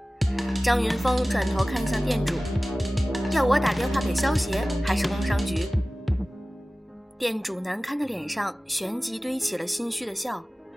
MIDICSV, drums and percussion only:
0, 0, Header, 1, 2, 480
1, 0, Start_track
1, 0, Key_signature, -3, "minor"
1, 0, Tempo, 344828
1, 299, Time_signature, 4, 2, 24, 8
1, 11728, End_track
2, 0, Start_track
2, 0, Title_t, "Drums"
2, 298, Note_on_c, 9, 36, 124
2, 298, Note_on_c, 9, 42, 83
2, 437, Note_off_c, 9, 42, 0
2, 438, Note_off_c, 9, 36, 0
2, 537, Note_on_c, 9, 37, 55
2, 537, Note_on_c, 9, 42, 70
2, 676, Note_off_c, 9, 37, 0
2, 676, Note_off_c, 9, 42, 0
2, 678, Note_on_c, 9, 37, 39
2, 773, Note_on_c, 9, 42, 81
2, 818, Note_off_c, 9, 37, 0
2, 913, Note_off_c, 9, 42, 0
2, 1257, Note_on_c, 9, 38, 117
2, 1257, Note_on_c, 9, 42, 85
2, 1396, Note_off_c, 9, 38, 0
2, 1396, Note_off_c, 9, 42, 0
2, 1496, Note_on_c, 9, 37, 38
2, 1496, Note_on_c, 9, 42, 66
2, 1635, Note_off_c, 9, 37, 0
2, 1635, Note_off_c, 9, 42, 0
2, 1636, Note_on_c, 9, 54, 67
2, 1733, Note_on_c, 9, 42, 83
2, 1775, Note_off_c, 9, 54, 0
2, 1873, Note_off_c, 9, 42, 0
2, 1974, Note_on_c, 9, 37, 64
2, 1974, Note_on_c, 9, 42, 50
2, 2044, Note_off_c, 9, 42, 0
2, 2044, Note_on_c, 9, 42, 67
2, 2113, Note_off_c, 9, 37, 0
2, 2183, Note_off_c, 9, 42, 0
2, 2214, Note_on_c, 9, 42, 85
2, 2216, Note_on_c, 9, 36, 126
2, 2353, Note_off_c, 9, 42, 0
2, 2356, Note_off_c, 9, 36, 0
2, 2453, Note_on_c, 9, 37, 54
2, 2453, Note_on_c, 9, 42, 68
2, 2453, Note_on_c, 9, 54, 36
2, 2592, Note_off_c, 9, 37, 0
2, 2592, Note_off_c, 9, 42, 0
2, 2592, Note_off_c, 9, 54, 0
2, 2594, Note_on_c, 9, 37, 38
2, 2693, Note_on_c, 9, 42, 84
2, 2734, Note_off_c, 9, 37, 0
2, 2832, Note_off_c, 9, 42, 0
2, 2933, Note_on_c, 9, 54, 64
2, 3073, Note_off_c, 9, 54, 0
2, 3174, Note_on_c, 9, 38, 127
2, 3174, Note_on_c, 9, 42, 83
2, 3313, Note_off_c, 9, 38, 0
2, 3313, Note_off_c, 9, 42, 0
2, 3413, Note_on_c, 9, 42, 67
2, 3552, Note_off_c, 9, 42, 0
2, 3558, Note_on_c, 9, 36, 113
2, 3657, Note_on_c, 9, 42, 85
2, 3697, Note_off_c, 9, 36, 0
2, 3796, Note_off_c, 9, 42, 0
2, 3895, Note_on_c, 9, 42, 52
2, 3896, Note_on_c, 9, 36, 62
2, 3968, Note_off_c, 9, 42, 0
2, 3968, Note_on_c, 9, 42, 68
2, 4035, Note_off_c, 9, 36, 0
2, 4107, Note_off_c, 9, 42, 0
2, 4136, Note_on_c, 9, 36, 127
2, 4139, Note_on_c, 9, 42, 84
2, 4275, Note_off_c, 9, 36, 0
2, 4278, Note_off_c, 9, 42, 0
2, 4381, Note_on_c, 9, 37, 52
2, 4381, Note_on_c, 9, 42, 70
2, 4521, Note_off_c, 9, 37, 0
2, 4521, Note_off_c, 9, 42, 0
2, 4522, Note_on_c, 9, 37, 37
2, 4622, Note_on_c, 9, 42, 84
2, 4662, Note_off_c, 9, 37, 0
2, 4761, Note_off_c, 9, 42, 0
2, 5099, Note_on_c, 9, 38, 119
2, 5099, Note_on_c, 9, 42, 83
2, 5171, Note_off_c, 9, 38, 0
2, 5171, Note_on_c, 9, 38, 101
2, 5238, Note_off_c, 9, 42, 0
2, 5243, Note_off_c, 9, 38, 0
2, 5243, Note_on_c, 9, 38, 83
2, 5294, Note_off_c, 9, 38, 0
2, 5294, Note_on_c, 9, 38, 68
2, 5342, Note_on_c, 9, 37, 33
2, 5342, Note_on_c, 9, 42, 67
2, 5383, Note_off_c, 9, 37, 0
2, 5383, Note_on_c, 9, 37, 28
2, 5424, Note_off_c, 9, 37, 0
2, 5424, Note_on_c, 9, 37, 22
2, 5433, Note_off_c, 9, 38, 0
2, 5465, Note_off_c, 9, 37, 0
2, 5465, Note_on_c, 9, 37, 19
2, 5482, Note_off_c, 9, 42, 0
2, 5484, Note_on_c, 9, 54, 62
2, 5499, Note_off_c, 9, 37, 0
2, 5499, Note_on_c, 9, 37, 15
2, 5525, Note_off_c, 9, 37, 0
2, 5525, Note_on_c, 9, 37, 13
2, 5555, Note_off_c, 9, 37, 0
2, 5555, Note_on_c, 9, 37, 10
2, 5582, Note_on_c, 9, 42, 84
2, 5623, Note_off_c, 9, 54, 0
2, 5694, Note_off_c, 9, 37, 0
2, 5721, Note_off_c, 9, 42, 0
2, 5823, Note_on_c, 9, 37, 61
2, 5823, Note_on_c, 9, 42, 52
2, 5893, Note_off_c, 9, 42, 0
2, 5893, Note_on_c, 9, 42, 67
2, 5962, Note_off_c, 9, 37, 0
2, 6032, Note_off_c, 9, 42, 0
2, 6058, Note_on_c, 9, 36, 127
2, 6061, Note_on_c, 9, 42, 82
2, 6197, Note_off_c, 9, 36, 0
2, 6201, Note_off_c, 9, 42, 0
2, 6303, Note_on_c, 9, 37, 52
2, 6303, Note_on_c, 9, 42, 67
2, 6303, Note_on_c, 9, 54, 37
2, 6442, Note_off_c, 9, 37, 0
2, 6442, Note_off_c, 9, 42, 0
2, 6442, Note_off_c, 9, 54, 0
2, 6443, Note_on_c, 9, 37, 36
2, 6540, Note_on_c, 9, 42, 79
2, 6582, Note_off_c, 9, 37, 0
2, 6679, Note_off_c, 9, 42, 0
2, 6782, Note_on_c, 9, 54, 65
2, 6921, Note_off_c, 9, 54, 0
2, 7021, Note_on_c, 9, 38, 125
2, 7021, Note_on_c, 9, 42, 80
2, 7160, Note_off_c, 9, 38, 0
2, 7160, Note_off_c, 9, 42, 0
2, 7262, Note_on_c, 9, 42, 65
2, 7400, Note_on_c, 9, 36, 109
2, 7401, Note_off_c, 9, 42, 0
2, 7502, Note_on_c, 9, 42, 82
2, 7539, Note_off_c, 9, 36, 0
2, 7641, Note_off_c, 9, 42, 0
2, 7739, Note_on_c, 9, 36, 64
2, 7744, Note_on_c, 9, 42, 50
2, 7813, Note_off_c, 9, 42, 0
2, 7813, Note_on_c, 9, 42, 63
2, 7878, Note_off_c, 9, 36, 0
2, 7952, Note_off_c, 9, 42, 0
2, 7980, Note_on_c, 9, 36, 117
2, 8119, Note_off_c, 9, 36, 0
2, 8460, Note_on_c, 9, 36, 113
2, 8600, Note_off_c, 9, 36, 0
2, 11728, End_track
0, 0, End_of_file